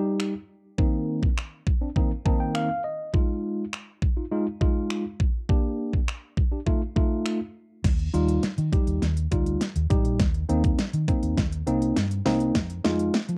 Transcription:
Already playing: G3 D#4 G4
0.20 finger snap
0.78 D#3 A#3 C4 D#4, kick
1.23 kick
1.38 finger snap
1.67 kick
1.81 C4 D4
1.96 D#3 A#3 C4 D#4, kick
2.25 D#3 A#3 C4 D#4 A5, kick
2.40 G5
2.55 F5, finger snap
2.84 D#5
3.14 G#3 D#4 F4, kick
3.73 finger snap
4.02 kick
4.17 D#4 F4
4.31 G#3 D#4 F4
4.61 G#3 D#4 F4, kick
4.90 finger snap
5.20 kick
5.49 A#3 D4 G4, kick
5.93 kick
6.08 finger snap
6.37 kick
6.52 D4 G4
6.67 A3 D#4 F4, kick
6.96 A3 D#4 F4, kick
7.26 finger snap
7.84 D#2, kick, snare, closed hi-hat, crash
7.99 closed hi-hat
8.14 D#2 G3 D#4 F4, closed hi-hat
8.29 closed hi-hat
8.43 muted fingered electric bass stroke, snare, closed hi-hat
8.58 D#3, closed hi-hat
8.72 G3 D#4 G4, kick, closed hi-hat
8.87 D#2, closed hi-hat
9.02 D#2, snare, closed hi-hat
9.17 closed hi-hat
9.31 D2 G3 D#4 F4, kick, closed hi-hat
9.46 closed hi-hat
9.61 snare, closed hi-hat
9.76 D#2, closed hi-hat
9.90 A1 G3 D#4 G4, kick, closed hi-hat
10.05 A#1, closed hi-hat
10.20 D#2, kick, snare, closed hi-hat
10.34 closed hi-hat
10.49 D#2 A#3 C4 D#4, closed hi-hat
10.64 kick, closed hi-hat
10.79 muted fingered electric bass stroke, snare, closed hi-hat
10.93 D#3, closed hi-hat
11.08 A#3 C4 D#4, kick, closed hi-hat
11.23 D#2, closed hi-hat
11.37 D#2, kick, snare, closed hi-hat
11.52 closed hi-hat
11.67 C2 A#3 C4 D#4, closed hi-hat
11.82 closed hi-hat
11.96 G2, snare, closed hi-hat
12.11 closed hi-hat
12.25 C2 A#3 C4 D#4, snare, open hi-hat
12.40 closed hi-hat
12.55 F2, kick, snare, closed hi-hat
12.70 closed hi-hat
12.84 F2 G#3 D#4 F4, snare, closed hi-hat
12.99 closed hi-hat
13.14 snare, closed hi-hat
13.29 F3, closed hi-hat

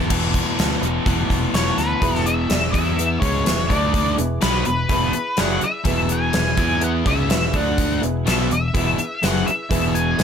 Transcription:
0.09 E1 E2 B2 E3 A3 E4 A4 B4, kick, crash
0.34 kick, closed hi-hat
0.59 D2, snare, closed hi-hat
0.80 E1 E3 A3 E4 A4 B4, closed hi-hat
1.05 E1 E2 B2 E3, kick, closed hi-hat
1.30 E1, kick, closed hi-hat
1.53 E1 E3 A3 E4 A4 B4 C#5, snare, closed hi-hat
1.77 D2 B4, snare, closed hi-hat
2.01 E1 E2 B2 E3 E4 G#4 B4, kick, closed hi-hat
2.15 snare
2.26 E5, closed hi-hat
2.48 E1 E2 B2 E4 G#4 D5, snare, closed hi-hat
2.72 E2 E3 B3 E4 E5, kick, closed hi-hat
2.98 E4 G#4 B4, closed hi-hat
3.20 C#2 C#3 G#3 C#4 C#5, kick, closed hi-hat
3.45 E1 E2 B2 E4 G#4 B4, snare, closed hi-hat
3.68 D2 D3 A3 D4 A4 D5, kick, closed hi-hat
3.94 kick, closed hi-hat
4.17 E1 E2 B2 E4 G#4 B4, closed hi-hat
4.41 B1 B2 F#3 B3 B4, snare, closed hi-hat
4.65 E1 E2 B2 B4, closed hi-hat
4.89 E1 E2 B2 E3 E4 G#4 B4, kick, closed hi-hat
5.13 muted overdriven electric guitar stroke, muted fingered electric bass stroke, closed hi-hat
5.36 F#1 F#2 C#3 F#3 E4 G#4 D5, snare, closed hi-hat
5.40 F#5
5.61 E5, muted overdriven electric guitar stroke, muted fingered electric bass stroke, closed hi-hat
5.84 E1 E2 B2 E3 E4 G#4 B4, kick, closed hi-hat
6.09 G#5, closed hi-hat
6.32 E1 E2 B2 E4 G#4 B4, snare, closed hi-hat
6.57 E2 E3 B3 E4 G#5, kick, closed hi-hat
6.81 E4 G#4 B4 F#5, closed hi-hat
7.04 C#2 C#3 G#3 C#4 E5, kick, closed hi-hat
7.28 E1 E2 B2 E4 G#4 B4, snare, closed hi-hat
7.53 D2 D3 A3 D4 A4 D5 F#5, kick, closed hi-hat
7.78 kick, closed hi-hat
8.01 E1 E2 B2 E4 G#4 B4, closed hi-hat
8.25 B1 B2 F#3 B3 E5, snare, closed hi-hat
8.50 E1 E2 B2 E5, closed hi-hat
8.74 E1 E2 B2 E3 E4 G#4 B4, kick, closed hi-hat
8.98 muted overdriven electric guitar stroke, muted fingered electric bass stroke, closed hi-hat
9.22 F#1 F#2 C#3 F#3 E4 G#4 B4 F#5, snare, closed hi-hat
9.46 E5, muted overdriven electric guitar stroke, muted fingered electric bass stroke, closed hi-hat
9.69 E1 E2 B2 E3 E4 G#4 B4, kick, closed hi-hat
9.95 G#5, closed hi-hat
10.16 E1 E2 B2 E4 G#4 B4, snare, closed hi-hat

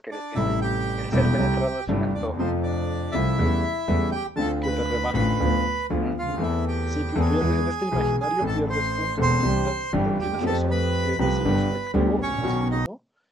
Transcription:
0.11 D4 D5
0.34 A1 A2 C3 G3 A3 E4 E5
0.39 E4
0.62 G4 G5
1.11 E1 E2 C3 G3 A3 E4 G4 G5
1.37 C2 C3 G3 A3 E4
1.88 G1 G2 C3 G3 A3 E4
2.13 D#2 D4 D5
2.20 D2
2.27 D#2
2.33 E2
2.37 F2 C3 F3 A3 C4 F4 C5
2.63 D4 D5
3.12 C2 C3 F3 A3 E4 F4 E5
3.39 E2 C#3 E3 G3 A3 E4
3.88 E2 C#3 E3 G3 A3 E4
4.12 G4 G5
4.36 D2 D3 A3 C4 A5
4.40 F4 A4
4.63 B4 B5
5.14 A1 A2 D3 A3 C4 F4 B4 B5
5.40 D2 D3 F3 B3 F4
5.90 D2 D3 F3 B3 F4
6.16 D2 F4 F5
6.23 C#2
6.28 D2
6.34 D#2 E3
6.39 E2 A3 C4 E4 A4 E5
6.68 G4 G5
7.15 E2 E3 A3 C4 A4
7.20 G#4 G#5
7.41 E2 E3 G#3 B3 G#4
7.92 B1 B2 E3 G#3 B3 G#4
8.20 G#4 G#5
8.40 A1 A2 E3 A3 C4 A4
8.47 A4 A5
8.70 C5 C6
9.17 E1 E2 E3 A3 C4 A4 C5
9.23 C6
9.43 C2 C3 E3 C4 D4 G4
9.93 G1 G2 E3 C4 D4 G4
10.19 D#2 G4 G5
10.25 D2
10.32 D#2
10.37 E2 F3
10.42 F2 A3 C4 G4
10.46 A4 A5
10.71 B4 B5
11.18 C2 C3 F3 A3 C4 G4 B4 B5
11.44 G1 G2 D3 G3 B3 G4
11.94 D2 D3 G3 B3 G4
12.20 A1 C#4 C#5
12.27 G#1
12.32 A1
12.38 A#1
12.43 B1 B2 D#3 F#3 B3 F#4
12.71 D#4 D#5

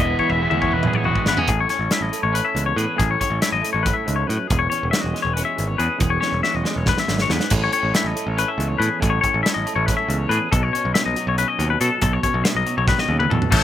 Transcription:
Already playing: E1 E2 E3 G#3 D#5
0.00 G#3 B3 E4 E5
0.19 E3 C#5, kick
0.30 E1 E5, kick
0.41 E3 G#3 B3 E4
0.50 E2 E5, mid tom
0.62 G#3 B3 C#4 E4 C#5, kick
0.72 E1 B4
0.83 mid tom
0.87 G#4
0.93 C#5, mid tom
1.04 E1 G#3 B3 E4 F#4
1.16 kick
1.25 G#1 E3 G#3 B3 E4 B4, snare
1.37 C#4 G#4, floor tom
1.48 A1 A2 G#4, kick, closed hi-hat
1.60 C#5
1.69 C#4 C#5, snare, closed hi-hat
1.79 A1
1.91 E4 E5, snare, closed hi-hat
2.01 A1 D#5
2.11 A3, closed hi-hat
2.23 A1 C#5
2.33 C#4 B4, closed hi-hat
2.45 E5
2.55 C#2 E2, closed hi-hat
2.66 C#5
2.76 A2 G#4 B4, closed hi-hat
2.96 A1 A2 G#4, kick, closed hi-hat
3.11 C#5
3.20 C#4 C#5, kick, closed hi-hat
3.30 A1
3.41 E4 E5, snare, closed hi-hat
3.52 A1 D#5
3.62 A3, closed hi-hat
3.73 A1 C#5
3.83 A2 B4, kick, closed hi-hat
3.94 E5
4.06 C#2 G#2, closed hi-hat
4.16 C#5
4.27 F#2 A2 B4, closed hi-hat
4.47 E1 E2 G#4, kick, closed hi-hat
4.59 C#5
4.70 C#4 C#5, closed hi-hat
4.83 E1
4.91 F#4 E5, snare, closed hi-hat
5.01 E1 D#5
5.14 G#3, snare, closed hi-hat
5.22 E1 C#5
5.33 C#4 B4, closed hi-hat
5.45 E5
5.57 G#1 E2, closed hi-hat
5.68 C#5
5.78 E2 G#4 B4, closed hi-hat
5.99 E1 E2 G#4, kick, closed hi-hat
6.10 C#5
6.20 C#4 C#5, snare
6.32 E1
6.43 F#4 E5, snare
6.55 E1 D#5
6.64 G#3, snare
6.76 E1 C#5
6.86 E2 B4, kick, snare
6.98 E5, snare
7.08 G#1 F#2, snare
7.19 C#5, snare
7.28 E2 G#2 B4, snare
7.40 snare
7.50 A1 A2 G#4, kick, closed hi-hat, crash
7.64 C#5
7.71 C#4 C#5, closed hi-hat
7.83 A1
7.94 E4 E5, snare, closed hi-hat
8.04 A1 D#5
8.15 A3, closed hi-hat
8.27 A1 C#5
8.37 C#4 B4, closed hi-hat
8.48 E5
8.58 C#2 E2, closed hi-hat
8.68 C#5
8.78 A2 G#4 B4, closed hi-hat
9.00 A1 A2 G#4, kick, closed hi-hat
9.10 C#5
9.21 C#4 C#5, kick, closed hi-hat
9.34 A1
9.43 E4 E5, snare, closed hi-hat
9.54 A1 D#5
9.66 A3, closed hi-hat
9.76 A1 C#5
9.86 C#4 B4, kick, snare, closed hi-hat
9.97 E5
10.08 C#2 E2, closed hi-hat
10.18 C#5
10.29 A2 G#4 B4, closed hi-hat
10.52 B1 B2 A4, kick, closed hi-hat
10.63 C#5
10.73 C#4 C#5, closed hi-hat
10.85 B1
10.94 D#4 E5, snare, closed hi-hat
11.06 B1 D#5
11.16 F#3, closed hi-hat
11.27 B1 C#5
11.38 C#4 B4, closed hi-hat
11.48 D#5
11.58 D#2 B2, closed hi-hat
11.70 B4
11.81 B2 A4, closed hi-hat
12.01 B1 B2 A4, kick, closed hi-hat
12.13 C#5
12.23 C#4 C#5, kick, closed hi-hat
12.34 B1
12.44 D#4 E5, snare, closed hi-hat
12.55 B1 D#5
12.66 F#3, closed hi-hat
12.78 B1 C#5
12.87 D#3 B4, kick, snare
12.99 D#5, snare
13.09 D#2 C#3
13.19 B4, mid tom
13.30 E2 B2 A4, mid tom
13.42 floor tom
13.51 A1 A2 E3 A3 C#4 E4 A4, kick, crash

